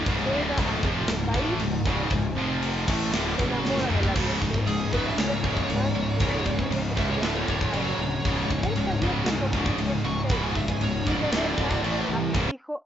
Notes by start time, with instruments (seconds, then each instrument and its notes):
0.06 fingered electric bass C#1, distorted electric guitar C#2 G#2 C#3, kick, crash
0.31 fingered electric bass D1, distorted electric guitar D2 A2 D3
0.57 fingered electric bass C#1, distorted electric guitar C#2 G#2 C#3, kick, crash
0.83 fingered electric bass F1, distorted electric guitar F2 C3 F3, kick
1.08 fingered electric bass C#1, distorted electric guitar C#2 G#2, snare, crash
1.34 fingered electric bass A1, distorted electric guitar A2 E3 A3, kick
1.59 fingered electric bass C#1, distorted electric guitar C#2 G#2, crash
1.85 fingered electric bass C#1, distorted electric guitar C#2 G#2 C#3, kick
2.10 fingered electric bass C#1, distorted electric guitar C#2 G#2, kick, crash
2.35 fingered electric bass F1, distorted electric guitar F2 C3 F3
2.62 crash
2.88 fingered electric bass A1, distorted electric guitar A2 E3 A3, kick, crash
3.13 fingered electric bass D1, distorted electric guitar D2 A2 D3, snare, crash
3.39 fingered electric bass F#1, distorted electric guitar F#2 C#3 F#3, kick
3.65 snare
3.78 snare
3.90 fingered electric bass D1, distorted electric guitar D2 A2 D3, mid tom
4.03 kick
4.15 fingered electric bass C#1, distorted electric guitar C#2 G#2 C#3, kick, crash
4.42 fingered electric bass C#1, distorted electric guitar C#2 G#2, kick
4.54 kick
4.67 fingered electric bass C#1, distorted electric guitar C#2 G#2, lead electric guitar G#4, crash
4.93 fingered electric bass C#1, distorted electric guitar C#2 G#2 C#3, lead electric guitar B4, kick
5.06 lead electric guitar E5
5.18 fingered electric bass C#2, distorted electric guitar C#2 G#2 C#3, lead electric guitar C#5, snare, crash
5.44 fingered electric bass C#1, distorted electric guitar C#2 G#2 C#3, kick
5.57 kick
5.69 fingered electric bass C#1, distorted electric guitar C#2 G#2, crash
5.95 fingered electric bass C#1, distorted electric guitar C#2 G#2
6.20 fingered electric bass C#1, distorted electric guitar C#2 G#2 C#3, kick, crash
6.45 distorted electric guitar C#2 G#2, kick
6.59 kick
6.71 fingered electric bass C#1, distorted electric guitar C#2 G#2, crash
6.96 distorted electric guitar C#2 G#2 C#3, fingered electric bass C#2, lead electric guitar E5, kick
7.10 lead electric guitar C#5
7.21 fingered electric bass D1, distorted electric guitar D2 A2 D3, lead electric guitar E5, snare, crash
7.36 lead electric guitar C#5
7.48 fingered electric bass D1, distorted electric guitar D2 A2 D3, lead electric guitar C#5, kick
7.61 kick
7.73 fingered electric bass F#1, distorted electric guitar F#2 C#3 F#3, crash
7.99 fingered electric bass D1, distorted electric guitar F#2 C#3
8.25 fingered electric bass C#1, distorted electric guitar C#2 G#2 C#3, kick, crash
8.50 fingered electric bass C#1, distorted electric guitar C#2 G#2, kick
8.63 kick
8.76 fingered electric bass C#1, distorted electric guitar C#2 G#2, crash
9.02 fingered electric bass C#1, distorted electric guitar C#2 G#2 C#3, kick
9.26 distorted electric guitar C#2 G#2, fingered electric bass C#2, snare, crash
9.31 distorted electric guitar C#3
9.53 fingered electric bass C#1, distorted electric guitar C#2 G#2 C#3, kick
9.66 kick
9.78 fingered electric bass C#1, distorted electric guitar C#2 G#2, crash
10.04 fingered electric bass C#1, distorted electric guitar C#2 G#2, lead electric guitar C#6
10.29 fingered electric bass C#1, distorted electric guitar C#2 G#2 C#3, lead electric guitar B5, kick, crash
10.43 lead electric guitar G#5
10.55 distorted electric guitar C#2 G#2, lead electric guitar E5, kick
10.68 lead electric guitar G#5, kick
10.81 fingered electric bass C#1, distorted electric guitar C#2 G#2, lead electric guitar C#5, crash
11.07 fingered electric bass C#1, distorted electric guitar C#2 G#2 C#3, lead electric guitar D5, kick
11.32 fingered electric bass D1, distorted electric guitar D2 A2 D3, snare, crash
11.57 fingered electric bass D1, distorted electric guitar D2 A2 D3, kick
11.71 kick
11.83 fingered electric bass A1, distorted electric guitar A2 E3 A3, crash
12.09 fingered electric bass C2, distorted electric guitar A2 E3
12.34 fingered electric bass C#1, distorted electric guitar C#2 G#2 C#3, kick, crash